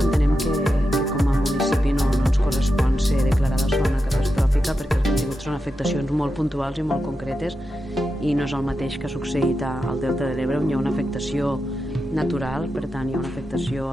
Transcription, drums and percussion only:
0.00 open hi-hat soft
0.00 high conga medium
0.00 shaker soft
0.13 kick loud
0.13 shaker medium
0.40 open hi-hat medium
0.40 high conga medium
0.40 shaker medium
0.54 shaker soft
0.66 kick loud
0.66 cross-stick medium
0.66 shaker soft
0.93 mid tom medium
0.93 open hi-hat medium
0.93 shaker medium
1.07 shaker soft
1.19 kick loud
1.19 shaker medium
1.33 mid tom medium
1.33 shaker soft
1.46 open hi-hat medium
1.46 shaker medium
1.60 shaker soft
1.72 kick loud
1.72 cross-stick medium
1.72 shaker medium
1.98 open hi-hat medium
1.98 shaker medium
2.13 open hi-hat soft
2.13 high conga medium
2.13 shaker soft
2.26 kick loud
2.26 shaker medium
2.39 high conga medium
2.52 open hi-hat medium
2.52 shaker medium
2.66 shaker soft
2.79 kick loud
2.79 cross-stick medium
2.79 shaker medium
3.05 open hi-hat medium
3.05 shaker medium
3.19 shaker soft
3.32 kick loud
3.32 shaker medium
3.45 mid tom medium
3.45 shaker soft
3.58 open hi-hat medium
3.58 shaker loud
3.73 shaker soft
3.85 kick loud
3.85 cross-stick medium
3.85 shaker medium
3.99 shaker soft
4.10 mid tom medium
4.10 open hi-hat medium
4.10 shaker medium
4.25 open hi-hat soft
4.25 high conga medium
4.25 shaker soft
4.38 kick loud
4.38 shaker medium
4.51 shaker soft
4.64 open hi-hat medium
4.64 high conga medium
4.64 shaker medium
4.78 shaker soft
4.91 kick loud
4.91 cross-stick medium
4.91 shaker medium
5.05 shaker soft
5.17 mid tom medium
5.17 open hi-hat medium
5.17 shaker loud
5.31 shaker soft
9.83 mid tom medium
10.62 high conga medium
10.89 high conga medium
11.95 mid tom medium
12.75 high conga medium
13.14 high conga medium
13.67 mid tom medium

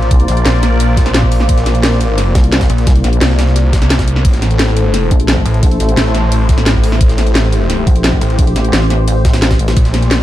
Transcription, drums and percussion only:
0.02 ride soft
0.11 kick loud
0.11 closed hi-hat medium
0.11 ride medium
0.20 closed hi-hat soft
0.28 snare medium
0.28 closed hi-hat medium
0.28 ride medium
0.37 closed hi-hat soft
0.46 snare loud
0.46 closed hi-hat medium
0.46 ride medium
0.54 snare soft
0.63 snare soft
0.63 closed hi-hat medium
0.63 ride medium
0.80 closed hi-hat medium
0.80 ride medium
0.97 kick loud
0.97 snare medium
0.97 closed hi-hat medium
0.97 ride medium
1.06 snare soft
1.06 closed hi-hat soft
1.14 snare loud
1.14 closed hi-hat loud
1.14 ride medium
1.23 kick medium
1.32 closed hi-hat medium
1.32 open hi-hat medium
1.40 snare soft
1.49 kick loud
1.49 closed hi-hat medium
1.49 ride medium
1.58 snare soft
1.58 closed hi-hat soft
1.66 snare medium
1.66 snare soft
1.66 closed hi-hat medium
1.66 ride medium
1.75 closed hi-hat soft
1.83 snare loud
1.83 closed hi-hat loud
1.83 ride medium
1.92 snare soft
2.01 closed hi-hat medium
2.01 ride medium
2.18 snare soft
2.18 closed hi-hat medium
2.18 ride medium
2.35 kick loud
2.35 snare loud
2.35 closed hi-hat medium
2.35 ride medium
2.44 closed hi-hat soft
2.52 snare loud
2.52 closed hi-hat loud
2.52 ride medium
2.61 kick medium
2.61 snare loud
2.61 ride medium
2.70 closed hi-hat medium
2.78 ride medium
2.87 kick loud
2.87 snare loud
2.87 closed hi-hat medium
2.87 ride medium
2.96 closed hi-hat soft
3.04 snare soft
3.04 closed hi-hat medium
3.04 ride medium
3.13 closed hi-hat soft
3.21 snare loud
3.21 closed hi-hat loud
3.21 ride medium
3.30 snare soft
3.39 snare loud
3.39 snare soft
3.39 closed hi-hat medium
3.39 ride medium
3.47 snare soft
3.56 snare soft
3.56 closed hi-hat loud
3.56 ride medium
3.73 kick loud
3.73 snare loud
3.73 closed hi-hat medium
3.73 ride medium
3.82 snare soft
3.82 closed hi-hat soft
3.90 snare loud
3.90 closed hi-hat loud
3.90 ride medium
3.99 kick medium
3.99 snare loud
3.99 closed hi-hat soft
3.99 ride medium
4.08 closed hi-hat medium
4.16 snare soft
4.25 kick loud
4.25 closed hi-hat loud
4.25 ride medium
4.33 snare soft
4.33 closed hi-hat soft
4.42 snare medium
4.42 snare soft
4.42 closed hi-hat medium
4.42 ride medium
4.51 closed hi-hat soft
4.59 snare loud
4.59 closed hi-hat medium
4.59 ride medium
4.68 snare soft
4.77 closed hi-hat medium
4.77 ride medium
4.94 snare soft
4.94 closed hi-hat loud
4.94 ride medium
5.11 kick loud
5.11 closed hi-hat medium
5.20 closed hi-hat soft
5.28 snare loud
5.28 closed hi-hat loud
5.28 ride medium
5.37 kick medium
5.46 closed hi-hat medium
5.46 ride medium
5.54 ride soft
5.63 kick loud
5.63 closed hi-hat medium
5.63 ride medium
5.71 closed hi-hat soft
5.80 snare medium
5.80 closed hi-hat medium
5.80 ride medium
5.89 closed hi-hat soft
5.97 snare loud
5.97 closed hi-hat medium
5.97 ride medium
6.06 snare soft
6.15 snare soft
6.15 closed hi-hat medium
6.15 ride medium
6.32 closed hi-hat medium
6.32 ride medium
6.49 kick loud
6.49 snare medium
6.49 closed hi-hat medium
6.49 ride medium
6.58 snare medium
6.58 snare soft
6.58 closed hi-hat soft
6.66 snare loud
6.66 closed hi-hat loud
6.66 ride medium
6.75 kick medium
6.84 closed hi-hat medium
6.84 open hi-hat medium
6.92 snare soft
7.01 kick loud
7.01 closed hi-hat medium
7.01 ride medium
7.09 snare soft
7.09 closed hi-hat soft
7.18 snare medium
7.18 snare soft
7.18 closed hi-hat medium
7.18 ride medium
7.27 closed hi-hat soft
7.35 snare loud
7.35 closed hi-hat medium
7.35 ride medium
7.44 snare soft
7.52 closed hi-hat medium
7.52 ride medium
7.70 snare soft
7.70 closed hi-hat medium
7.70 ride medium
7.87 kick loud
7.87 closed hi-hat medium
7.87 ride medium
7.96 closed hi-hat soft
8.04 snare loud
8.04 closed hi-hat medium
8.04 ride medium
8.13 kick medium
8.21 closed hi-hat medium
8.21 ride medium
8.30 ride soft
8.39 kick loud
8.39 closed hi-hat medium
8.39 ride medium
8.47 closed hi-hat soft
8.56 snare medium
8.56 snare soft
8.56 closed hi-hat medium
8.56 ride medium
8.65 closed hi-hat soft
8.73 snare loud
8.73 closed hi-hat medium
8.73 ride medium
8.82 snare soft
8.90 snare soft
8.90 closed hi-hat medium
8.90 ride medium
9.08 closed hi-hat medium
9.08 ride medium
9.25 kick loud
9.25 snare loud
9.25 closed hi-hat medium
9.25 ride medium
9.33 snare loud
9.33 snare soft
9.33 closed hi-hat soft
9.33 ride medium
9.42 snare loud
9.42 closed hi-hat medium
9.42 ride medium
9.51 kick medium
9.51 snare loud
9.51 ride medium
9.59 closed hi-hat medium
9.59 ride medium
9.68 snare loud
9.68 snare soft
9.68 ride medium
9.77 kick loud
9.77 closed hi-hat medium
9.77 ride medium
9.85 snare soft
9.85 closed hi-hat soft
9.94 snare medium
9.94 snare soft
9.94 closed hi-hat medium
9.94 ride medium
10.02 closed hi-hat soft
10.11 snare loud
10.11 closed hi-hat medium
10.11 ride medium

